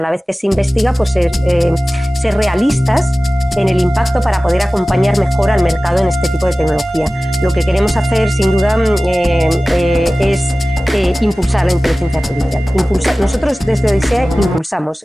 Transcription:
0.51 upright bass C2, synth texture F5, shaker
0.68 shaker
0.79 shaker
0.95 shaker
1.06 shaker
1.22 shaker
1.33 upright bass C2, shaker
1.49 shaker
1.61 shaker
1.77 shaker
1.88 shaker
2.04 shaker
2.15 shaker
2.31 shaker
2.43 shaker
2.58 shaker
2.69 upright bass C2, shaker
2.86 shaker
2.97 shaker
3.13 shaker
3.25 shaker
3.40 shaker
3.51 upright bass C2, shaker
3.68 shaker
3.79 shaker
3.95 shaker
4.06 shaker
4.22 shaker
4.33 shaker
4.49 shaker
4.61 shaker
4.76 shaker
4.88 upright bass C2, shaker
5.04 shaker
5.15 shaker
5.31 shaker
5.43 shaker
5.58 shaker
5.69 upright bass C2, shaker
5.86 shaker
5.97 shaker
6.13 shaker
6.24 shaker
6.40 shaker
6.52 shaker
6.67 shaker
6.79 upright bass G1, shaker
6.95 shaker
7.06 upright bass C2, shaker
7.22 shaker
7.33 shaker
7.49 shaker
7.61 shaker
7.77 shaker
7.88 upright bass C2, shaker
8.04 shaker
8.15 shaker
8.31 shaker
8.42 shaker
8.58 shaker
8.70 shaker
8.86 shaker
8.97 shaker
9.13 shaker
9.24 upright bass C2, shaker
9.40 shaker
9.52 shaker
9.67 snare, djembe bass, shaker
9.79 shaker
9.95 djembe tone, shaker
10.06 upright bass C2, djembe slap, shaker
10.22 djembe tone, shaker
10.33 shaker
10.49 djembe slap, shaker
10.60 shaker
10.76 djembe slap, djembe tone, shaker
10.88 snare, shaker
11.03 djembe tone, shaker
11.15 djembe slap, shaker
11.31 shaker
11.42 upright bass C2, shaker
11.58 shaker
11.70 shaker
11.85 snare, djembe bass, shaker
11.97 shaker
12.13 djembe tone, shaker
12.24 upright bass C2, djembe slap, shaker
12.40 djembe tone, shaker
12.52 shaker
12.67 djembe slap, shaker
12.78 djembe slap, shaker
12.94 djembe tone, shaker
13.06 snare, shaker
13.22 djembe slap, djembe tone, shaker
13.33 djembe slap, djembe bass, shaker
13.49 shaker
13.60 upright bass C2, riser, shaker
13.76 shaker
13.88 shaker
14.03 snare, djembe bass, shaker
14.15 shaker
14.31 djembe tone, shaker
14.42 upright bass C2, djembe slap, shaker

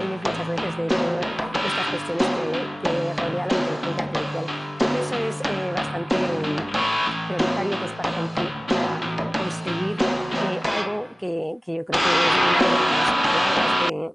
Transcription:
Already playing: distorted electric guitar A2 E3
0.25 fingered electric bass A1, distorted electric guitar A2 E3, kick, open hi-hat
0.58 fingered electric bass E1, distorted electric guitar A2 E3, kick
0.89 fingered electric bass F#1, distorted electric guitar A2 E3, snare, open hi-hat
1.22 distorted electric guitar A2 E3, kick
1.39 kick
1.54 fingered electric bass G1, distorted electric guitar G2 D3 G3, kick, open hi-hat
1.87 fingered electric bass G1, distorted electric guitar G2 D3
2.19 fingered electric bass G1, distorted electric guitar G2 D3, snare, open hi-hat
2.53 fingered electric bass G1, distorted electric guitar G2 D3
2.85 fingered electric bass G1, distorted electric guitar G2 D3, kick, open hi-hat
3.18 fingered electric bass B1, distorted electric guitar G2 D3, kick
3.50 fingered electric bass G1, distorted electric guitar G2 D3, snare, open hi-hat
3.83 fingered electric bass G1, distorted electric guitar G2 D3
3.99 kick
4.14 fingered electric bass G1, distorted electric guitar G2 D3, kick, open hi-hat
4.48 fingered electric bass G1, distorted electric guitar G2 D3
4.80 fingered electric bass G1, distorted electric guitar G2 D3, snare, open hi-hat
5.13 distorted electric guitar G2 D3
5.44 fingered electric bass G1, distorted electric guitar G2 D3, kick, open hi-hat
5.77 fingered electric bass D1, distorted electric guitar G2 D3, kick
6.10 distorted electric guitar G2 D3, fingered electric bass G2, snare, open hi-hat
6.44 distorted electric guitar G2 D3
6.58 kick
6.74 fingered electric bass A1, distorted electric guitar A2 E3 A3, kick, open hi-hat
7.07 fingered electric bass A1, distorted electric guitar A2 E3
7.38 fingered electric bass A1, distorted electric guitar A2 E3, snare, open hi-hat
7.72 fingered electric bass A1, distorted electric guitar A2 E3
8.04 fingered electric bass A1, distorted electric guitar A2 E3, kick, open hi-hat
8.37 fingered electric bass D2, distorted electric guitar A2 E3, kick
8.68 fingered electric bass A1, distorted electric guitar A2 E3, snare, open hi-hat
9.02 fingered electric bass A1, distorted electric guitar A2 E3
9.18 kick
9.34 fingered electric bass A1, distorted electric guitar A2 E3, kick, open hi-hat
9.67 fingered electric bass A1, distorted electric guitar A2 E3
9.98 fingered electric bass C#2, distorted electric guitar A2 E3, snare, open hi-hat
10.31 distorted electric guitar A2 E3, snare
10.64 kick, crash
11.93 fingered electric bass B0, distorted electric guitar B1 F#2 B2, kick, crash
12.25 fingered electric bass B0, distorted electric guitar B1 F#2 B2
12.57 fingered electric bass B0, distorted electric guitar B1 F#2 B2, snare, open hi-hat
12.90 fingered electric bass B0, distorted electric guitar B1 F#2 B2
13.08 kick
13.23 fingered electric bass B0, distorted electric guitar B1 F#2 B2, kick, open hi-hat
13.56 distorted electric guitar B1 F#2 B2, kick

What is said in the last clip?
ellos muchas veces de todas estas cuestiones que, que, rodea la inteligencia artificial. Creo que eso es eh, bastante prioritario pues para, para conseguir eh, algo que, yo creo que es una de las palabras de,